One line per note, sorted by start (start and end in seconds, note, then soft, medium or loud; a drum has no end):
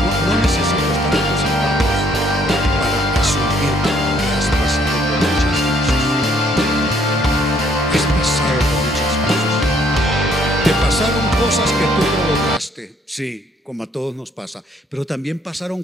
0.00 0.61 G2 medium
0.00 0.29 D3 loud
0.00 0.27 G3 loud
0.00 2.24 D4 loud
0.00 2.41 D4 medium
0.00 4.48 A#4 medium
0.00 0.46 F5 loud
0.00 4.48 F5 medium
0.00 4.48 G5 medium
0.00 1.76 D6 medium
0.09 0.43 G1 medium
0.09 0.43 G2 medium
0.09 0.43 D3 loud
0.09 0.44 G3 medium
0.09 open hi-hat medium
0.28 0.62 D3 medium
0.28 0.60 G3 medium
0.28 snare soft
0.44 0.77 F2 medium
0.44 0.77 G2 medium
0.44 0.77 D3 medium
0.44 0.77 G3 loud
0.44 0.77 D5 medium
0.44 kick loud
0.44 open hi-hat medium
0.61 0.77 D3 medium
0.61 0.78 G3 medium
0.77 1.11 D2 medium
0.77 1.10 G2 medium
0.77 0.94 D3 medium
0.77 0.92 G3 medium
0.77 open hi-hat medium
0.93 1.11 D3 medium
0.93 1.12 G3 medium
1.11 1.43 G1 medium
1.11 1.45 G2 loud
1.11 1.46 D3 loud
1.11 1.48 G3 loud
1.11 1.47 F5 loud
1.11 snare loud
1.11 open hi-hat medium
1.44 1.78 D2 medium
1.44 1.78 G2 medium
1.44 1.63 D3 medium
1.44 1.80 G5 loud
1.44 open hi-hat medium
1.49 1.61 G3 medium
1.63 1.79 D3 medium
1.63 1.80 G3 medium
1.79 2.13 G1 loud
1.79 2.12 G2 medium
1.79 2.13 D3 loud
1.79 2.14 G3 loud
1.79 2.51 G5 loud
1.79 4.49 C6 medium
1.79 kick loud
1.79 open hi-hat medium
2.13 2.47 G1 loud
2.13 2.45 G2 medium
2.13 2.32 D3 medium
2.13 2.30 G3 medium
2.13 open hi-hat medium
2.31 2.47 D3 medium
2.31 2.47 G3 medium
2.47 2.81 G1 loud
2.47 3.32 G2 medium
2.47 3.00 D3 loud
2.47 2.98 G3 loud
2.47 3.13 F5 loud
2.47 snare loud
2.47 open hi-hat medium
2.65 kick medium
2.82 3.15 G1 medium
2.82 3.14 G2 medium
2.82 3.15 D3 loud
2.82 3.15 G3 loud
2.82 open hi-hat medium
2.99 3.32 D3 medium
2.99 3.30 G3 medium
3.15 3.48 G1 medium
3.15 3.47 G2 loud
3.15 3.49 D3 loud
3.15 3.49 G3 loud
3.15 3.49 D5 medium
3.15 kick loud
3.15 open hi-hat loud
3.32 3.48 D3 medium
3.32 3.49 G3 medium
3.48 3.82 G1 medium
3.48 3.81 G2 medium
3.48 3.67 D3 medium
3.48 3.65 G3 medium
3.48 open hi-hat medium
3.66 3.83 D3 medium
3.66 3.84 G3 medium
3.83 4.17 D2 medium
3.83 4.16 G2 loud
3.83 4.18 D3 loud
3.83 4.19 G3 loud
3.83 4.16 F5 loud
3.83 snare loud
3.83 open hi-hat medium
4.16 4.52 G1 medium
4.16 4.50 G2 medium
4.16 4.35 D3 medium
4.16 4.33 G3 medium
4.16 4.48 G5 loud
4.16 open hi-hat medium
4.34 4.50 D3 medium
4.34 4.50 G3 medium
4.50 4.85 D2 loud
4.50 4.85 D3 loud
4.50 4.86 A3 loud
4.50 4.87 D4 loud
4.50 9.93 C5 medium
4.50 5.17 G5 loud
4.50 7.22 D6 loud
4.50 kick loud
4.50 open hi-hat medium
4.55 12.57 F5 medium
4.55 9.94 A5 medium
4.85 5.19 D2 loud
4.85 5.18 D3 medium
4.85 5.05 A3 medium
4.85 5.02 D4 medium
4.85 open hi-hat medium
5.03 5.19 A3 medium
5.03 5.20 D4 medium
5.18 5.53 F2 loud
5.18 6.04 D3 medium
5.18 5.71 A3 loud
5.18 5.69 D4 loud
5.18 5.54 G5 loud
5.18 snare loud
5.18 open hi-hat medium
5.38 kick medium
5.53 5.87 D2 medium
5.53 5.88 D3 medium
5.53 5.88 A3 loud
5.53 5.89 D4 loud
5.53 5.86 F5 loud
5.53 open hi-hat medium
5.69 6.06 A3 medium
5.69 6.04 D4 medium
5.87 6.21 C3 medium
5.87 6.20 D3 medium
5.87 6.21 A3 loud
5.87 6.23 D4 loud
5.87 9.26 F5 loud
5.87 kick loud
5.87 open hi-hat medium
6.05 6.21 A3 medium
6.05 6.23 D4 medium
6.21 6.55 A2 medium
6.21 6.55 D3 medium
6.21 6.39 A3 medium
6.21 6.38 D4 medium
6.21 open hi-hat medium
6.38 6.56 A3 medium
6.38 6.58 D4 medium
6.56 6.89 D2 loud
6.56 6.88 D3 loud
6.56 6.90 A3 loud
6.56 6.91 D4 loud
6.56 snare loud
6.56 open hi-hat medium
6.90 7.23 A2 medium
6.90 7.23 D3 medium
6.90 7.08 A3 medium
6.90 7.07 D4 medium
6.90 open hi-hat medium
7.07 7.24 A3 medium
7.07 7.26 D4 medium
7.24 7.57 D2 loud
7.24 7.57 D3 loud
7.24 7.57 A3 loud
7.24 7.60 D4 loud
7.24 9.94 C6 medium
7.24 kick loud
7.24 open hi-hat medium
7.58 7.92 D2 loud
7.58 7.91 D3 medium
7.58 7.77 A3 medium
7.58 7.75 D4 medium
7.58 open hi-hat medium
7.75 7.93 A3 medium
7.75 7.95 D4 medium
7.93 8.25 D2 loud
7.93 8.78 D3 medium
7.93 8.44 A3 loud
7.93 8.43 D4 loud
7.93 snare loud
7.93 open hi-hat medium
8.10 kick medium
8.26 8.59 D2 medium
8.26 8.58 D3 medium
8.26 8.58 A3 loud
8.26 8.59 D4 loud
8.26 open hi-hat medium
8.43 8.79 A3 medium
8.43 8.77 D4 medium
8.43 snare soft
8.59 8.93 D2 medium
8.59 8.93 D3 loud
8.59 8.93 A3 loud
8.59 8.94 D4 loud
8.59 kick loud
8.59 open hi-hat loud
8.77 8.93 A3 medium
8.77 8.95 D4 medium
8.92 9.26 D2 medium
8.92 9.26 D3 medium
8.92 9.11 A3 medium
8.92 9.09 D4 medium
8.92 open hi-hat medium
9.10 9.27 A3 medium
9.10 9.29 D4 medium
9.27 9.60 A2 medium
9.27 9.60 D3 loud
9.27 9.61 A3 loud
9.27 9.63 D4 loud
9.27 9.63 F5 loud
9.27 snare loud
9.27 open hi-hat loud
9.60 9.95 D2 medium
9.60 9.94 D3 medium
9.60 9.79 A3 medium
9.60 9.78 D4 medium
9.60 9.93 G5 loud
9.60 kick medium
9.60 open hi-hat medium
9.78 9.95 A3 medium
9.78 12.57 D4 medium
9.94 10.29 G1 medium
9.94 10.28 G2 loud
9.94 10.29 D3 medium
9.94 10.29 G3 medium
9.94 10.30 G3 loud
9.94 10.14 A#3 loud
9.94 10.13 D4 loud
9.94 10.12 G4 loud
9.94 12.57 A#4 medium
9.94 10.26 G5 loud
9.94 12.57 G5 medium
9.94 12.57 D6 medium
9.94 kick loud
9.94 crash loud
10.12 10.30 A#3 medium
10.12 10.30 D4 medium
10.12 10.31 G4 medium
10.27 10.63 G1 medium
10.27 10.63 G2 medium
10.27 10.47 D3 medium
10.27 10.62 G3 medium
10.27 10.48 A#3 medium
10.27 10.47 D4 medium
10.27 10.64 G5 loud
10.31 10.45 G3 medium
10.31 10.46 G4 medium
10.31 open hi-hat medium
10.46 10.63 D3 medium
10.46 10.65 G3 medium
10.46 10.63 A#3 medium
10.46 10.63 D4 medium
10.46 10.64 G4 medium
10.61 10.97 A#1 medium
10.61 11.49 G2 medium
10.61 11.17 D3 loud
10.61 10.96 G3 loud
10.61 10.97 A#3 loud
10.61 10.98 D4 loud
10.61 10.98 G4 loud
10.61 11.28 F5 loud
10.61 tambourine loud
10.65 11.14 G3 loud
10.65 snare loud
10.65 open hi-hat medium
10.82 kick medium
10.96 11.31 G1 medium
10.96 11.31 G2 medium
10.96 11.31 D3 loud
10.96 11.48 G3 medium
10.96 11.32 G3 loud
10.96 11.15 A#3 medium
10.96 11.15 D4 medium
10.96 11.13 G4 medium
10.96 open hi-hat medium
11.15 11.51 D3 medium
11.15 11.48 G3 medium
11.15 11.49 A#3 medium
11.15 11.49 D4 medium
11.15 11.47 G4 medium
11.28 11.65 D5 loud
11.32 11.64 F2 medium
11.32 11.65 G2 medium
11.32 11.66 D3 loud
11.32 11.66 G3 loud
11.32 kick loud
11.32 open hi-hat loud
11.48 11.67 G3 medium
11.48 11.64 A#3 medium
11.48 11.66 D4 medium
11.48 11.66 G4 medium
11.52 11.66 D3 medium
11.64 11.99 D2 loud
11.64 12.00 G2 medium
11.64 11.84 D3 medium
11.64 11.98 G3 medium
11.64 11.82 G3 medium
11.64 11.99 A#3 medium
11.64 12.00 D4 medium
11.64 11.99 G4 medium
11.64 12.00 C5 loud
11.64 open hi-hat medium
11.83 12.01 D3 medium
11.83 12.02 G3 medium
11.97 12.34 G1 loud
11.97 12.32 G3 medium
11.97 12.33 A#3 loud
11.97 12.35 D4 loud
11.97 12.34 G4 loud
11.97 12.57 D5 loud
12.01 12.33 G2 loud
12.01 12.34 D3 loud
12.01 12.35 G3 loud
12.01 snare loud
12.01 open hi-hat medium
12.01 tambourine medium
12.33 12.57 D2 loud
12.33 12.57 G2 medium
12.33 12.52 D3 medium
12.33 12.57 G3 medium
12.33 12.50 G3 medium
12.33 12.52 A#3 medium
12.33 12.52 D4 medium
12.33 12.50 G4 medium
12.33 open hi-hat medium
12.51 12.57 D3 medium
12.51 12.57 G3 medium
12.51 12.57 A#3 medium
12.51 12.57 D4 medium
12.51 12.57 G4 medium